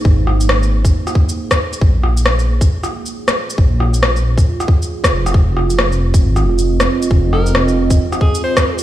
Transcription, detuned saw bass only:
X:1
M:4/4
L:1/8
Q:"Swing 16ths" 1/4=136
K:Bbm
V:1 name="Detuned saw bass" clef=bass
A,,,4 z4 | B,,,4 z4 | B,,,4 z3 F,,, | F,,,4 A,,, F,,,2 z |
F,,,4 z4 |]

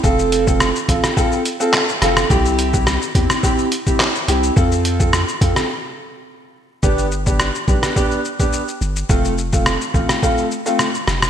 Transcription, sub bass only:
X:1
M:4/4
L:1/16
Q:1/4=106
K:Flyd
V:1 name="Sub bass" clef=bass
F,,,4- F,,, z A,,, z6 z F,,,2 | C,,4- C,, z E,, z6 z C,,2 | F,,4- F,, z F,, z8 z | G,,,4- G,,, z B,,, z6 z G,,,2 |
F,,,4- F,,, z A,,, z6 z F,,,2 |]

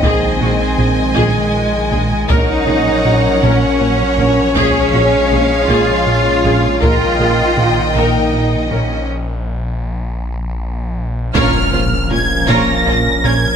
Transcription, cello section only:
X:1
M:6/8
L:1/8
Q:3/8=53
K:Bbm
V:1 name="Cello section"
C3 A,3 | E3 D3 | D3 F3 | F3 E2 D |
z6 | B,, B,, B,, B,, B,, B,, |]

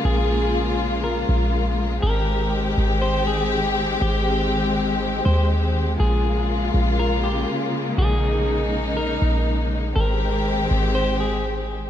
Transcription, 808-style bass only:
X:1
M:4/4
L:1/8
Q:1/4=121
K:Bbdor
V:1 name="808-style bass" clef=bass
B,,,4- B,,, B,,,3 | A,,,3 A,,,4- A,,, | A,,,4- A,,, E,,3 | B,,,3 B,,,3 z2 |
B,,,4- B,,, B,,,3 | A,,,3 A,,,4- A,,, |]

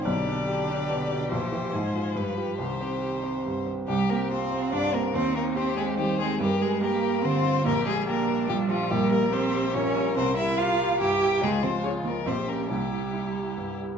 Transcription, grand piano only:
X:1
M:3/4
L:1/8
Q:1/4=143
K:Cm
V:1 name="Grand piano" clef=bass
=B,,, D G D =B,, D | B,,, [=EG] A,, F G,, [FG] | C,, C G C G,, C | C,, C G C G,, C |
E,, C G C E, C | G,, G, G G, D, G, | B,,, G, G G, B,, G, | [K:Cphr] B,,, G, B G, B,, G, |
C,, G, B G, G,, G, | D,, F, A F, B,,, [DG] | C,, G, =E G, G,, G, |]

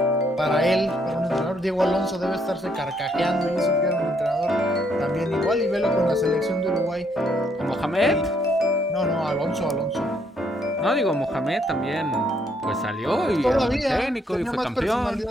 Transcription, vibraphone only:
X:1
M:4/4
L:1/8
Q:1/4=179
K:Gdor
V:1 name="Vibraphone"
d c d e2 e2 z | z8 | a g f f c d2 e- | e f e d =B2 B G |
B c d c A A ^c2 | c3 =B3 z d- | d2 e d3 z _d- | _d3 z4 =d- |
d2 e2 f g2 a | b g a c'4 z | e' z6 z |]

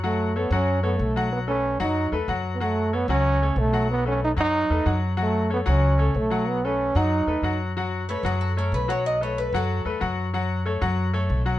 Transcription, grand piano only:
X:1
M:4/4
L:1/8
Q:1/4=186
K:F#dor
V:1 name="Grand piano"
[F,Ff]2 [A,Ac] [F,Ff]2 [A,Ac]2 [F,Ff]- | [F,Ff] [A,AB]2 [F,Ff]2 [A,AB] [F,Ff]2 | [F,Ff]2 [A,Ac] [F,Ff]2 [A,Ac]2 [F,Ff]- | [F,Ff] [A,AB]2 [F,Ff]2 [A,AB] [F,Ff]2 |
[F,Ff]2 [A,Ac] [F,Ff]2 [A,Ac]2 [F,Ff]- | [F,Ff] [A,AB]2 [F,Ff]2 [A,AB] [F,Ff]2 | [F,Ff]2 [A,Ac] [F,Ff]2 [A,Ac]2 [F,Ff]- | [F,Ff] [A,AB]2 [F,Ff]2 [A,AB] [F,Ff]2 |
[F,Ff]2 [A,Ac] [F,Ff]2 [A,Ac]2 [F,Ff] |]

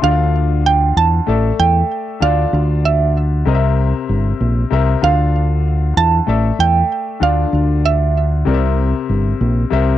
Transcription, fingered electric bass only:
X:1
M:4/4
L:1/8
Q:"Swing 16ths" 1/4=96
K:Dm
V:1 name="Fingered electric bass" clef=bass
D,,3 E,, A,,, E,, z D,, | D,,3 C,,2 G,,, B,,, C,, | D,,3 E,, A,,, E,, z D,, | D,,3 C,,2 G,,, B,,, C,, |]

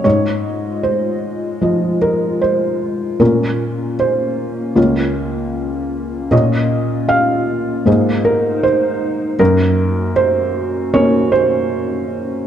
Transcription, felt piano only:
X:1
M:4/4
L:1/8
Q:1/4=77
K:Bbm
V:1 name="Felt piano"
d2 c3 B c2 | B2 c2 z4 | e2 f3 B c2 | B2 c2 d c3 |]
V:2 name="Felt piano"
A,,4 [F,Fe]4 | [B,,B,DF]4 [D,,B,Fd]4 | [B,,B,Fd]4 [A,,B,Ac]4 | G,,4 [B,DB]4 |]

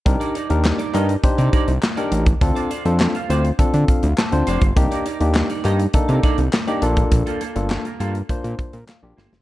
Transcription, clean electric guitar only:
X:1
M:4/4
L:1/16
Q:1/4=102
K:Cdor
V:1 name="Clean electric guitar"
z [EBd] [EBd] z2 [EBd] [EBe] z2 [EBd] [EBd] z2 [EBd] z2 | z [Fcd] [Fcd] z2 [Fcf] [Fcd] z6 z [Fcd] z | z [EBd] [EBd] z2 [EBd] [EBe] z2 [EBd] [EBd] z2 [EBd] z2 | z [B,FA] [B,FA] z2 [B,FB] [B,FA] z6 z [B,FA] z |]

